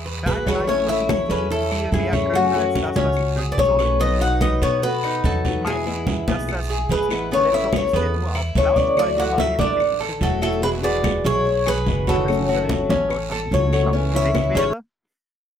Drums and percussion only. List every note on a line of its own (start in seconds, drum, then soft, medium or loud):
0.06 high conga soft
0.26 high conga medium
0.26 short guiro medium
0.46 high conga medium
0.46 short guiro medium
0.46 claves medium
0.67 high conga soft
0.67 long guiro medium
0.88 high conga soft
1.09 high conga medium
1.09 short guiro medium
1.09 claves medium
1.30 high conga soft
1.30 short guiro medium
1.51 high conga soft
1.51 long guiro medium
1.72 high conga soft
1.72 claves medium
1.92 high conga medium
1.92 short guiro medium
2.13 high conga medium
2.13 short guiro medium
2.34 high conga soft
2.34 long guiro medium
2.34 claves medium
2.55 high conga soft
2.75 high conga medium
2.75 short guiro medium
2.96 high conga medium
2.96 short guiro medium
3.17 high conga soft
3.17 long guiro medium
3.17 claves medium
3.37 high conga soft
3.58 high conga medium
3.58 short guiro medium
3.79 short guiro medium
3.79 claves medium
3.99 high conga soft
3.99 long guiro medium
4.20 high conga soft
4.41 high conga medium
4.41 short guiro medium
4.41 claves medium
4.62 high conga soft
4.62 short guiro medium
4.82 high conga soft
4.82 long guiro medium
5.03 high conga soft
5.03 claves medium
5.24 high conga medium
5.24 short guiro medium
5.45 high conga medium
5.45 short guiro medium
5.66 high conga soft
5.66 long guiro medium
5.66 claves medium
5.87 high conga soft
6.07 high conga medium
6.07 short guiro medium
6.28 high conga medium
6.28 short guiro medium
6.48 high conga soft
6.48 long guiro medium
6.48 claves medium
6.69 high conga soft
6.89 high conga medium
6.89 short guiro medium
7.10 short guiro medium
7.10 claves medium
7.31 high conga soft
7.31 long guiro medium
7.52 high conga soft
7.73 high conga medium
7.73 short guiro medium
7.73 claves medium
7.93 high conga soft
7.93 short guiro medium
8.14 high conga soft
8.14 long guiro medium
8.35 high conga soft
8.35 claves medium
8.55 high conga medium
8.55 short guiro medium
8.76 high conga medium
8.76 short guiro medium
8.97 high conga soft
8.97 long guiro medium
8.97 claves medium
9.18 high conga soft
9.38 high conga medium
9.38 short guiro medium
9.59 high conga medium
9.59 short guiro medium
9.80 high conga soft
9.80 long guiro medium
9.80 claves medium
10.00 high conga soft
10.21 high conga medium
10.21 short guiro medium
10.42 short guiro medium
10.42 claves medium
10.62 high conga soft
10.62 long guiro medium
10.83 high conga soft
11.04 high conga medium
11.04 short guiro medium
11.04 claves medium
11.24 high conga soft
11.24 short guiro medium
11.45 high conga soft
11.45 long guiro medium
11.66 high conga soft
11.66 claves medium
11.87 high conga medium
11.87 short guiro medium
12.07 high conga medium
12.07 short guiro medium
12.28 high conga soft
12.28 long guiro medium
12.28 claves medium
12.49 high conga soft
12.69 high conga medium
12.69 short guiro medium
12.90 high conga medium
12.90 short guiro medium
13.10 high conga soft
13.10 long guiro medium
13.10 claves medium
13.32 high conga soft
13.52 high conga medium
13.52 short guiro medium
13.73 short guiro medium
13.73 claves medium
13.93 high conga soft
13.93 long guiro medium
14.14 high conga soft
14.35 high conga medium
14.35 short guiro medium
14.35 claves medium
14.55 high conga soft
14.55 short guiro medium